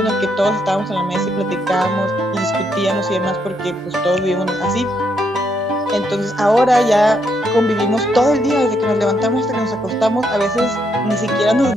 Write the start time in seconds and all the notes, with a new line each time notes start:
Already playing: G2
0.07 B3 B4 D5 G5 B5
0.26 B4 D5 B5
0.44 D3 G4 B4 D5 G5 B5
0.78 B3 B4 D5 G5 B5
0.96 B4 D5 B5
1.14 G3 G4 B4 D5 G5 B5
1.48 B3 B4 D5 G5 B5
1.66 B4 C5 D5 B5
1.73 A4
1.81 A2 E4 A4 C5 E5 A5
2.18 E4 A4 E5 A5
2.35 E4 A4 E5 A5
2.53 C4 E4 A4 C5 E5 A5
2.72 D5
2.88 E4 A4 C5 E5 A5
3.06 E4 A4 A5
3.23 D3 A4 D5 F5
3.58 F4 A4 D5 F5
3.76 D5 F5
3.93 D4 A4 D5 F5
4.28 F4 A4 D5 F5
4.46 B4 D5 F5
4.63 G2 G4 B4 D5 G5 B5
4.98 D4 B4 D5 G5 B5
5.17 G4 B4 D5 B5
5.34 B3 G4 B4 D5 G5 B5
5.69 D4 B4 D5 G5 B5
5.86 B4 D5 B5
6.03 D3 G4 B4 D5 G5 B5
6.38 D4 B4 D5 G5 B5
6.55 G4 B4 D5 B5
6.73 B3 G4 B4 D5 G5 B5
7.08 D4 B4 D5 G5 B5
7.22 D5 B5
7.26 B4 D5
7.42 A2 E4 A4 C5 E5 A5
7.77 C4 E4 G4 A4 E5 A5
7.96 E4 A4 A5
8.13 A3 E4 A4 C5 E5 A5
8.48 C4 E4 A4 E5 A5
8.65 E4 A4 A5
8.82 A2 E4 A4 C5 E5 A5
9.17 C4 E4 A4 E5 A5
9.35 E4 A4 A5
9.53 A3 E4 A4 C5 E5 A5
9.87 C4 E4 A4 E5 A5
10.05 E4 A4 A5
10.23 E2 E4 G#4 B4 E5 G#5
10.40 D5
10.58 G#3 B3 E4 B4 E5 G#5
10.75 E4 B4 G#5
10.93 B2 E4 G#4 B4 E5 G#5
11.10 D5
11.28 G#3 B3 E4 B4 C#5 E5 G#5
11.46 E4 B4 G#5
11.64 F#2 A#4 C#5 F#5